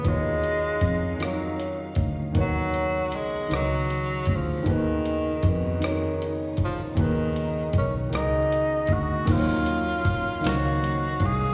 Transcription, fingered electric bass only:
X:1
M:6/8
L:1/8
Q:3/8=52
K:Ebm
V:1 name="Fingered electric bass" clef=bass
E,,2 F,,3 =D,, | E,,2 C,, D,,2 =D,, | E,,2 F,,3 =D,, | E,,2 C,, D,,2 =D,, |
E,,3 D,,2 =C,, |]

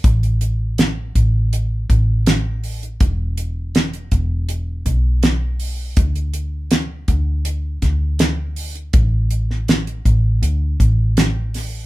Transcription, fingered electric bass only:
X:1
M:4/4
L:1/8
Q:1/4=81
K:Edor
V:1 name="Fingered electric bass" clef=bass
A,,,3 A,,,2 A,,,3 | E,,,3 E,,,2 B,,,3 | D,,3 D,,2 D,,3 | A,,,3 A,,, D,, A,,,3 |]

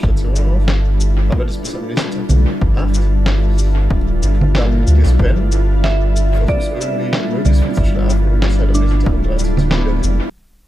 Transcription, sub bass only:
X:1
M:4/4
L:1/16
Q:"Swing 16ths" 1/4=93
K:Gmix
V:1 name="Sub bass" clef=bass
G,,,8 z6 B,,, z | G,,,8 D,,,2 G,,,4 D,, B,,, | G,,,8 z6 C,, z | G,,,8 D,,,6 F,,, z |]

